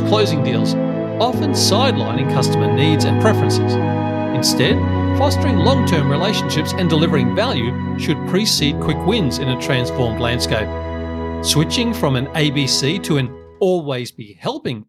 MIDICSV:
0, 0, Header, 1, 7, 480
1, 0, Start_track
1, 0, Key_signature, 4, "major"
1, 0, Tempo, 782269
1, 814, Time_signature, 4, 2, 24, 8
1, 814, Tempo, 827586
1, 2254, Tempo, 887574
1, 3214, Tempo, 934579
1, 3694, Tempo, 1000000
1, 4174, Tempo, 1052632
1, 7403, End_track
2, 0, Start_track
2, 0, Title_t, "Violin section"
2, 0, Program_c, 0, 48
2, 0, Note_on_c, 0, 72, 46
2, 0, Note_on_c, 0, 76, 43
2, 786, Note_off_c, 0, 72, 0
2, 790, Note_off_c, 0, 76, 0
2, 823, Note_on_c, 0, 71, 46
2, 824, Note_on_c, 0, 80, 51
2, 2710, Note_off_c, 0, 80, 0
2, 2729, Note_on_c, 0, 83, 43
2, 4520, Note_off_c, 0, 83, 0
2, 4541, Note_off_c, 0, 71, 0
2, 4656, Note_on_c, 0, 71, 40
2, 4657, Note_on_c, 0, 83, 38
2, 6738, Note_off_c, 0, 71, 0
2, 6739, Note_off_c, 0, 83, 0
2, 7403, End_track
3, 0, Start_track
3, 0, Title_t, "French horn"
3, 0, Program_c, 1, 60
3, 0, Note_on_c, 1, 64, 71
3, 91, Note_on_c, 1, 60, 61
3, 100, Note_off_c, 1, 64, 0
3, 569, Note_on_c, 1, 64, 58
3, 579, Note_off_c, 1, 60, 0
3, 817, Note_on_c, 1, 66, 68
3, 826, Note_off_c, 1, 64, 0
3, 1122, Note_off_c, 1, 66, 0
3, 1296, Note_on_c, 1, 68, 75
3, 1780, Note_on_c, 1, 66, 76
3, 1789, Note_off_c, 1, 68, 0
3, 2261, Note_on_c, 1, 63, 65
3, 2269, Note_off_c, 1, 66, 0
3, 2730, Note_off_c, 1, 63, 0
3, 2736, Note_on_c, 1, 61, 66
3, 3441, Note_off_c, 1, 61, 0
3, 3459, Note_on_c, 1, 61, 55
3, 3925, Note_off_c, 1, 61, 0
3, 4660, Note_on_c, 1, 64, 47
3, 6742, Note_off_c, 1, 64, 0
3, 7403, End_track
4, 0, Start_track
4, 0, Title_t, "Viola section"
4, 0, Program_c, 2, 48
4, 0, Note_on_c, 2, 52, 44
4, 0, Note_on_c, 2, 64, 44
4, 789, Note_off_c, 2, 64, 0
4, 790, Note_off_c, 2, 52, 0
4, 824, Note_on_c, 2, 63, 50
4, 825, Note_on_c, 2, 59, 48
4, 2710, Note_off_c, 2, 63, 0
4, 2734, Note_on_c, 2, 66, 44
4, 4541, Note_off_c, 2, 66, 0
4, 4542, Note_off_c, 2, 59, 0
4, 4654, Note_on_c, 2, 59, 35
4, 4658, Note_on_c, 2, 68, 32
4, 6736, Note_off_c, 2, 59, 0
4, 6740, Note_off_c, 2, 68, 0
4, 7403, End_track
5, 0, Start_track
5, 0, Title_t, "Felt piano"
5, 0, Program_c, 3, 0
5, 0, Control_c, 3, 64, 127
5, 0, Note_on_c, 3, 45, 43
5, 0, Note_on_c, 3, 52, 38
5, 0, Note_on_c, 3, 60, 38
5, 0, Note_on_c, 3, 69, 38
5, 0, Note_on_c, 3, 76, 39
5, 145, Note_off_c, 3, 52, 0
5, 791, Note_off_c, 3, 45, 0
5, 791, Note_off_c, 3, 60, 0
5, 792, Note_off_c, 3, 69, 0
5, 792, Note_off_c, 3, 76, 0
5, 819, Note_on_c, 3, 44, 48
5, 825, Control_c, 3, 64, 0
5, 918, Control_c, 3, 64, 127
5, 1293, Note_on_c, 3, 51, 37
5, 1772, Note_on_c, 3, 59, 39
5, 1773, Note_on_c, 3, 66, 37
5, 1774, Note_on_c, 3, 71, 39
5, 2060, Note_off_c, 3, 51, 0
5, 2708, Note_off_c, 3, 44, 0
5, 2709, Note_off_c, 3, 59, 0
5, 2710, Note_off_c, 3, 66, 0
5, 2710, Note_off_c, 3, 71, 0
5, 2737, Control_c, 3, 64, 0
5, 2738, Note_on_c, 3, 42, 43
5, 2840, Control_c, 3, 64, 127
5, 3226, Note_on_c, 3, 49, 34
5, 3700, Note_on_c, 3, 59, 30
5, 3703, Note_on_c, 3, 66, 32
5, 3703, Note_on_c, 3, 71, 34
5, 3984, Note_off_c, 3, 49, 0
5, 4643, Note_off_c, 3, 59, 0
5, 4644, Note_off_c, 3, 42, 0
5, 4644, Note_off_c, 3, 66, 0
5, 4644, Note_off_c, 3, 71, 0
5, 4657, Note_on_c, 3, 40, 30
5, 4669, Control_c, 3, 64, 0
5, 4690, Note_on_c, 3, 52, 33
5, 4720, Note_on_c, 3, 59, 33
5, 4753, Note_on_c, 3, 68, 29
5, 4778, Control_c, 3, 64, 127
5, 4783, Note_on_c, 3, 71, 31
5, 4818, Note_on_c, 3, 80, 31
5, 6739, Note_off_c, 3, 40, 0
5, 6772, Note_off_c, 3, 52, 0
5, 6803, Note_off_c, 3, 59, 0
5, 6835, Note_off_c, 3, 68, 0
5, 6865, Note_off_c, 3, 71, 0
5, 6900, Note_off_c, 3, 80, 0
5, 7403, End_track
6, 0, Start_track
6, 0, Title_t, "Harp"
6, 0, Program_c, 4, 46
6, 0, Note_on_c, 4, 45, 47
6, 0, Note_on_c, 4, 52, 43
6, 0, Note_on_c, 4, 60, 39
6, 0, Note_on_c, 4, 69, 42
6, 92, Note_off_c, 4, 60, 0
6, 100, Note_on_c, 4, 60, 39
6, 330, Note_off_c, 4, 52, 0
6, 338, Note_on_c, 4, 52, 35
6, 568, Note_off_c, 4, 69, 0
6, 575, Note_on_c, 4, 69, 37
6, 818, Note_on_c, 4, 44, 50
6, 833, Note_off_c, 4, 45, 0
6, 834, Note_off_c, 4, 69, 0
6, 835, Note_off_c, 4, 52, 0
6, 835, Note_off_c, 4, 60, 0
6, 1050, Note_on_c, 4, 59, 38
6, 1285, Note_on_c, 4, 51, 42
6, 1528, Note_on_c, 4, 66, 39
6, 1760, Note_off_c, 4, 51, 0
6, 1767, Note_on_c, 4, 51, 45
6, 2006, Note_off_c, 4, 59, 0
6, 2013, Note_on_c, 4, 59, 36
6, 2253, Note_off_c, 4, 51, 0
6, 2260, Note_on_c, 4, 51, 36
6, 2488, Note_off_c, 4, 66, 0
6, 2494, Note_on_c, 4, 66, 38
6, 2734, Note_on_c, 4, 42, 45
6, 2748, Note_off_c, 4, 44, 0
6, 2749, Note_off_c, 4, 51, 0
6, 2969, Note_off_c, 4, 59, 0
6, 2975, Note_on_c, 4, 59, 38
6, 3218, Note_on_c, 4, 49, 31
6, 3449, Note_off_c, 4, 66, 0
6, 3455, Note_on_c, 4, 66, 33
6, 3695, Note_off_c, 4, 49, 0
6, 3701, Note_on_c, 4, 49, 34
6, 3926, Note_off_c, 4, 59, 0
6, 3932, Note_on_c, 4, 59, 29
6, 4171, Note_off_c, 4, 49, 0
6, 4176, Note_on_c, 4, 49, 28
6, 4408, Note_off_c, 4, 66, 0
6, 4413, Note_on_c, 4, 66, 30
6, 4655, Note_on_c, 4, 40, 31
6, 4666, Note_off_c, 4, 42, 0
6, 4676, Note_off_c, 4, 66, 0
6, 4678, Note_off_c, 4, 49, 0
6, 4687, Note_on_c, 4, 52, 32
6, 4714, Note_off_c, 4, 59, 0
6, 4720, Note_on_c, 4, 59, 30
6, 4750, Note_on_c, 4, 68, 28
6, 4782, Note_on_c, 4, 71, 31
6, 4815, Note_on_c, 4, 80, 31
6, 6737, Note_off_c, 4, 40, 0
6, 6769, Note_off_c, 4, 52, 0
6, 6802, Note_off_c, 4, 59, 0
6, 6832, Note_off_c, 4, 68, 0
6, 6864, Note_off_c, 4, 71, 0
6, 6897, Note_off_c, 4, 80, 0
6, 7403, End_track
7, 0, Start_track
7, 0, Title_t, "Cello section"
7, 0, Program_c, 5, 48
7, 0, Note_on_c, 5, 45, 52
7, 789, Note_off_c, 5, 45, 0
7, 816, Note_on_c, 5, 44, 57
7, 2706, Note_off_c, 5, 44, 0
7, 2725, Note_on_c, 5, 42, 53
7, 4519, Note_off_c, 5, 42, 0
7, 4652, Note_on_c, 5, 40, 45
7, 6734, Note_off_c, 5, 40, 0
7, 7403, End_track
0, 0, End_of_file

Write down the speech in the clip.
closing deals, often sidelining customer needs and preferences. Instead, fostering long term relationships and delivering value should precede quick wins in a transformed landscape. Switching from an ABC to an always be helping